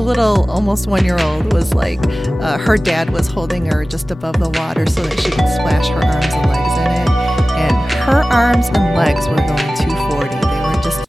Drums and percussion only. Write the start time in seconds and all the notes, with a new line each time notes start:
0.14 cross-stick, closed hi-hat
0.35 kick, closed hi-hat
0.56 closed hi-hat
0.98 kick, clap, closed hi-hat
1.09 closed hi-hat
1.19 clap
1.51 kick, closed hi-hat
1.61 closed hi-hat
1.72 kick
1.82 cross-stick, open hi-hat
2.03 kick, closed hi-hat
2.24 closed hi-hat
2.66 kick, closed hi-hat
2.77 closed hi-hat
2.87 clap
3.19 kick, closed hi-hat
3.29 closed hi-hat
3.50 cross-stick, closed hi-hat
3.71 kick, closed hi-hat
3.92 closed hi-hat
4.34 kick, cross-stick, closed hi-hat
4.45 closed hi-hat
4.55 clap
4.87 kick, closed hi-hat
4.97 snare, closed hi-hat
5.04 snare, closed hi-hat
5.11 snare, closed hi-hat
5.18 snare, closed hi-hat, open hi-hat
5.25 snare, closed hi-hat
5.32 snare, closed hi-hat
5.39 kick, closed hi-hat
5.70 kick, closed hi-hat
6.02 kick, cross-stick
6.12 closed hi-hat
6.23 clap
6.44 kick
6.54 closed hi-hat
6.75 closed hi-hat
6.86 cross-stick
6.96 closed hi-hat
7.07 kick, closed hi-hat
7.38 kick, closed hi-hat
7.49 closed hi-hat
7.70 kick, cross-stick, closed hi-hat
7.91 clap, closed hi-hat
8.12 kick
8.33 closed hi-hat
8.54 kick, cross-stick, closed hi-hat
8.75 kick, closed hi-hat
9.06 kick, closed hi-hat
9.38 kick, cross-stick
9.48 closed hi-hat
9.59 clap
9.80 kick
9.90 closed hi-hat
10.11 closed hi-hat
10.21 cross-stick
10.32 closed hi-hat
10.43 kick, closed hi-hat
10.74 kick, closed hi-hat
10.84 closed hi-hat
10.91 closed hi-hat
10.98 closed hi-hat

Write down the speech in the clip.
little almost one year old was like, uh, her dad was holding her just above the water so that she could splash her arms and legs in it. And her arms and legs were going 240. They were just,